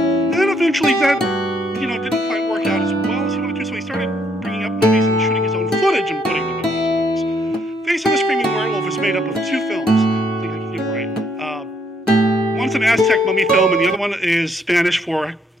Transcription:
Already playing: E2 G3 C#4 E4
0.33 muted steel-string acoustic guitar stroke
0.83 G4
1.21 G2 F#4
1.75 B3
2.12 E4, muted steel-string acoustic guitar stroke
2.65 G2 D4
3.04 B3
3.94 F#2
4.45 G2
4.82 A2 A4
5.72 G4, muted steel-string acoustic guitar stroke
6.25 E2 F#4
6.64 E4
7.54 muted steel-string acoustic guitar stroke
8.05 G4
8.44 D3 F#4
8.98 C#4
9.35 E4, muted steel-string acoustic guitar stroke
9.87 A2 F#4
10.78 C#4
11.16 muted steel-string acoustic guitar stroke
12.07 A2 G4
12.98 A4, muted steel-string acoustic guitar stroke
13.49 E2 C#5
13.89 G4

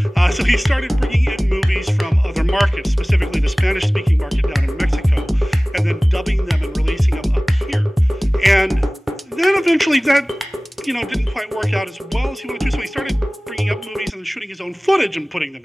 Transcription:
0.05 percussion blips
0.17 kick
0.29 percussion blips
0.41 G#1, open hi-hat
0.54 percussion blips
0.65 finger snap, kick
0.78 percussion blips, claves
0.90 G#1, open hi-hat, percussion blips
1.03 open hi-hat, percussion blips
1.14 kick
1.27 percussion blips
1.39 G#1, open hi-hat
1.51 percussion blips
1.63 finger snap, kick, claves
1.76 percussion blips
1.87 G#2, open hi-hat
2.00 finger snap, percussion blips
2.12 kick
2.25 percussion blips
2.36 G#1, open hi-hat
2.49 percussion blips, claves
2.61 finger snap, kick
2.73 percussion blips
2.85 G#1, open hi-hat
2.98 open hi-hat, percussion blips
3.09 kick, shaker
3.22 percussion blips, shaker
3.34 G#1, open hi-hat
3.46 percussion blips, claves
3.58 finger snap, kick, shaker
3.71 percussion blips, shaker
3.82 G#2, open hi-hat
3.95 percussion blips
4.07 kick, shaker
4.20 percussion blips, shaker
4.31 G#1, open hi-hat, claves
4.44 percussion blips
4.56 finger snap, kick, shaker
4.68 percussion blips, shaker
4.80 G#1, open hi-hat, percussion blips
4.93 open hi-hat, percussion blips
5.04 kick, shaker
5.17 percussion blips, claves, shaker
5.29 G#1, open hi-hat
5.42 percussion blips
5.53 finger snap, kick, shaker
5.66 percussion blips, shaker
5.78 G#2, open hi-hat
5.90 percussion blips
6.02 kick, claves, shaker
6.15 percussion blips, shaker
6.26 G#1, open hi-hat
6.39 percussion blips
6.51 finger snap, kick, shaker
6.63 percussion blips, shaker
6.75 G#1, open hi-hat
6.88 open hi-hat, percussion blips, claves
7.00 kick, shaker
7.12 percussion blips, shaker
7.24 G#1, open hi-hat
7.37 percussion blips
7.48 finger snap, kick, shaker
7.61 percussion blips, shaker
7.73 G#2, open hi-hat, claves
7.86 percussion blips
7.97 kick, shaker
8.10 percussion blips, shaker
8.22 G#1, open hi-hat
8.34 percussion blips
8.46 finger snap, kick, shaker
8.59 percussion blips, claves, shaker
8.70 G#1, open hi-hat, percussion blips
8.83 open hi-hat, percussion blips
8.95 shaker
9.07 percussion blips, shaker
9.19 open hi-hat
9.32 percussion blips, shaker
9.43 finger snap, claves, shaker
9.56 percussion blips, shaker
9.68 open hi-hat
9.81 finger snap, percussion blips, shaker
9.92 shaker
10.05 percussion blips, shaker
10.17 open hi-hat
10.29 percussion blips, claves, shaker
10.41 finger snap, shaker
10.54 percussion blips, shaker
10.65 closed hi-hat
10.72 closed hi-hat
10.78 closed hi-hat, percussion blips
10.84 closed hi-hat
10.90 G#4, shaker
11.03 percussion blips, shaker
11.14 G#1, open hi-hat
11.27 percussion blips, claves
11.39 shaker
11.51 percussion blips, shaker
11.63 G#2, open hi-hat
11.76 percussion blips
11.87 shaker
12.00 percussion blips, shaker
12.12 G#1, open hi-hat, claves
12.25 percussion blips
12.36 shaker
12.49 percussion blips, shaker
12.61 G#1, open hi-hat, percussion blips
12.73 percussion blips
12.85 shaker
12.98 percussion blips, claves, shaker
13.09 G#1, open hi-hat
13.22 percussion blips
13.34 shaker
13.46 percussion blips, shaker
13.58 G#2, open hi-hat
13.71 percussion blips
13.83 claves, shaker
13.95 percussion blips, shaker
14.07 G#1, open hi-hat

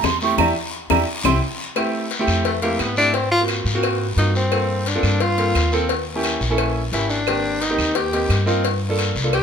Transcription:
0.03 E2 C6, high bongo, low bongo, short guiro, claves
0.21 A3 C4 E4 G4 C#6, short guiro
0.38 E2 D4 E4 G4 A#5, low bongo, long guiro, claves
0.90 E2 D4 E4 G4 A#5, low bongo, long guiro, claves
1.24 C2 C4 E4 G4 C6, low bongo, long guiro, claves
1.76 A3 C4 E4 G4, cowbell, long guiro, claves
2.11 cowbell, short guiro
2.19 A3 C4 E4 G4
2.27 F2, short guiro, claves
2.45 A3, cowbell, long guiro
2.62 A3 A#3 C4 E4 G4, cowbell
2.79 G#2 B3, cowbell, short guiro, claves
2.96 A3 C4 D4 E4 G4, short guiro
3.13 C4, cowbell, long guiro
3.31 F4
3.40 A#3 C4 F4 F#4
3.48 cowbell, short guiro, claves
3.65 G#2, short guiro
3.74 A#3 C4 F4 F#4
3.83 cowbell, long guiro, claves
4.16 G2 A#3 C4 D#4 F4 F#4, cowbell, short guiro
4.35 C4, short guiro
4.51 A#3 C4 F4 A4, cowbell, long guiro, claves
4.86 D4, cowbell, short guiro
4.94 A#3 C4 F4 A4
5.03 G2, short guiro, claves
5.20 F4, cowbell, long guiro
5.37 A#3 C4 F4 A4, cowbell
5.55 D#2, cowbell, short guiro, claves
5.72 A#3 C4 F4 A4, short guiro
5.89 cowbell, long guiro
6.15 A#3 C#4 E4 G4
6.24 cowbell, short guiro, claves
6.40 A#1, short guiro
6.50 A#3 C#4 E4 A4
6.58 cowbell, long guiro, claves
6.92 G#1 A#3 C#4 E4 G4, cowbell, short guiro
7.09 D4, short guiro
7.27 D#3 A#3 C4 G4, cowbell, long guiro, claves
7.61 D#4, cowbell, short guiro
7.69 A#3 C4 D#4 G4
7.78 D#2, short guiro, claves
7.95 G4, cowbell, long guiro
8.12 A#3 C4 D#4 G4, cowbell
8.29 G2, cowbell, short guiro, claves
8.46 A#3 C4 D#4 F4, short guiro
8.64 cowbell, long guiro
8.89 A#3 D4 F4 A4
8.99 cowbell, short guiro, claves
9.15 C2, short guiro
9.23 A#3 D4 F4 A4
9.33 G4, cowbell, long guiro, claves

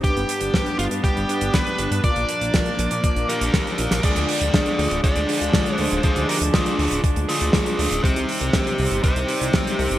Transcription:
0.04 G2 G3 B3 D4 G4 B4, kick, closed hi-hat
0.16 G1, closed hi-hat
0.29 closed hi-hat
0.41 G1, closed hi-hat
0.54 kick, snare, closed hi-hat
0.66 closed hi-hat
0.79 G1 F4, closed hi-hat
0.91 G2, closed hi-hat
1.04 G4, kick, closed hi-hat
1.16 G1, closed hi-hat
1.29 G2 B3 D4 G4 B4, closed hi-hat
1.41 G1, closed hi-hat
1.54 B4, kick, snare, closed hi-hat
1.67 closed hi-hat
1.78 G1, closed hi-hat
1.91 G2, closed hi-hat
2.04 A#2 F3 A#3 D4 F4 A#4 D5, kick, closed hi-hat
2.16 A#1, closed hi-hat
2.29 closed hi-hat
2.41 A#1, closed hi-hat
2.54 kick, snare, closed hi-hat
2.66 closed hi-hat
2.79 A#1, closed hi-hat
2.91 A#2, closed hi-hat
3.04 kick, closed hi-hat
3.16 A#1, closed hi-hat
3.29 A#2 A#3 D4 F4 G4 A#4, closed hi-hat
3.41 A#1, closed hi-hat
3.54 kick, snare, closed hi-hat
3.67 closed hi-hat
3.78 A#1 A#3 D4 F4 A#4, closed hi-hat
3.91 A#1, snare, closed hi-hat
4.03 D3 F3 G#3 D4 F4 G#4 D5, kick, closed hi-hat, crash
4.16 D2, closed hi-hat
4.29 open hi-hat
4.41 D2, closed hi-hat
4.54 kick, snare, closed hi-hat
4.66 closed hi-hat
4.79 D2, open hi-hat
4.91 D1, closed hi-hat
5.04 G#4 D5, kick, closed hi-hat
5.16 D2, closed hi-hat
5.29 D3 G#3 D4 F4 G#4, open hi-hat
5.41 D2, closed hi-hat
5.54 kick, snare, closed hi-hat
5.66 closed hi-hat
5.76 D2 C5, open hi-hat
5.91 D1, closed hi-hat
6.03 D3 G#3 D4 F4 G#4 C5, kick, closed hi-hat
6.16 D2, closed hi-hat
6.29 G4 A#4, open hi-hat
6.41 D2, closed hi-hat
6.54 F4 G#4, kick, snare, closed hi-hat
6.66 closed hi-hat
6.79 D2, open hi-hat
6.91 D1, closed hi-hat
7.04 kick, closed hi-hat
7.16 D2, closed hi-hat
7.29 D3 G#3 D4 F4 G#4, open hi-hat
7.41 D2, closed hi-hat
7.53 kick, snare, closed hi-hat
7.66 closed hi-hat
7.79 D2 G#3 D4 F4 G#4, open hi-hat
7.91 D1, closed hi-hat
8.04 C3 D#3 G3 C4 D#4 G4 C5, kick, closed hi-hat
8.16 C2, closed hi-hat
8.29 open hi-hat
8.41 C2, closed hi-hat
8.53 kick, snare, closed hi-hat
8.67 closed hi-hat
8.78 C2, open hi-hat
8.91 G1, closed hi-hat
9.03 G4 C5, kick, closed hi-hat
9.16 C2, closed hi-hat
9.28 C3 G3 C4 D#4 G4, open hi-hat
9.41 C2, closed hi-hat
9.53 kick, snare, closed hi-hat
9.67 closed hi-hat
9.79 C2, open hi-hat
9.91 G1, closed hi-hat

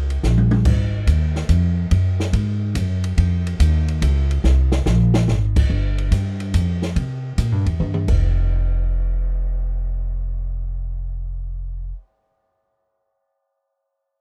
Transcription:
Already playing: C#2
0.10 ride
0.23 A#1, snare, hi-hat pedal
0.37 high tom
0.51 high tom
0.65 G#1, kick, crash
1.07 D#2, kick, hi-hat pedal, ride
1.35 snare
1.49 F2, kick, hi-hat pedal, ride
1.91 F#2, kick, ride
2.20 snare
2.33 G#2, kick, ride
2.75 F#2, kick, hi-hat pedal, ride
3.04 ride
3.17 F2, kick, ride
3.47 ride
3.60 D#2, kick, hi-hat pedal, ride
3.88 ride
4.02 C#2, kick, hi-hat pedal, ride
4.31 ride
4.44 C2, snare
4.72 snare
4.86 A#1, snare, hi-hat pedal
5.14 snare
5.28 G#1, snare
5.56 kick, crash
5.70 G1, kick
5.98 ride
6.11 G2, kick, hi-hat pedal, ride
6.40 ride
6.54 F2, kick, hi-hat pedal, ride
6.82 snare
6.96 C3, kick, ride
7.38 A#2, kick, hi-hat pedal, ride
7.52 G2
7.66 E2, ride
7.80 G2, mid tom
7.94 mid tom
8.08 F1, kick, crash

